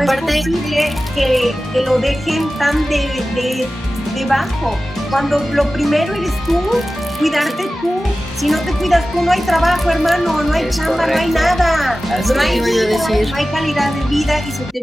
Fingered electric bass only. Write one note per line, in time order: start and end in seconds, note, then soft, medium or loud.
0.10 0.30 D2 medium
0.31 0.51 A#1 medium
0.52 0.73 G#1 medium
0.75 0.95 D#2 medium
0.97 1.12 G#1 medium
1.20 1.34 G#1 medium
1.42 1.57 G#1 medium
1.62 1.78 G#1 medium
1.85 2.00 G#1 medium
2.07 2.22 G#1 medium
2.28 2.44 G#2 medium
2.51 2.66 D#2 medium
2.74 2.89 C2 medium
2.96 3.11 C2 medium
3.19 3.34 C2 medium
3.41 3.56 A#2 medium
3.64 3.78 A#1 medium
3.85 4.00 F2 medium
4.07 4.22 A#1 medium
4.29 4.44 G1 medium
4.51 4.66 G#1 medium
4.73 4.88 G#1 medium
4.98 5.12 G#1 medium
5.20 5.34 G#1 medium
5.43 5.57 G#1 medium
5.62 5.77 G#1 medium
5.87 6.01 G#2 medium
6.10 6.23 A#1 medium
6.29 6.43 C2 medium
6.51 6.65 C2 medium
6.76 6.89 C2 medium
6.97 7.11 C2 medium
8.05 8.21 C2 medium
8.30 8.45 C2 medium
8.52 8.67 C2 medium
8.71 8.87 C2 medium
8.94 9.09 C2 medium
9.17 9.32 C2 medium
9.39 9.54 C2 loud
9.60 9.75 C3 medium
9.82 9.97 A#1 loud
10.04 10.20 A#1 medium
10.27 10.42 A#1 medium
10.47 10.63 A#1 medium
10.70 10.86 A#1 medium
10.93 11.08 A#1 medium
11.15 11.30 A#1 medium
11.37 11.52 A#2 medium
11.59 11.74 F1 medium
11.81 11.97 F1 medium
12.04 12.19 F1 medium
12.25 12.41 F1 medium
12.47 12.63 F1 medium
12.72 12.87 F1 medium
12.94 13.08 F1 loud
13.13 13.29 G1 medium
13.37 13.52 G1 medium
13.59 13.74 G1 medium
13.81 13.96 G1 medium
14.02 14.18 G1 medium
14.25 14.40 G1 medium
14.48 14.63 G1 medium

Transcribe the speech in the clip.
es posible que, que, lo dejen tan de, de, debajo. Cuando lo primero eres tú, cuidarte tú. Si no te cuidas tú, no hay trabajo, hermano, no hay chamba, no hay nada. no hay, no hay calidad de vida y se te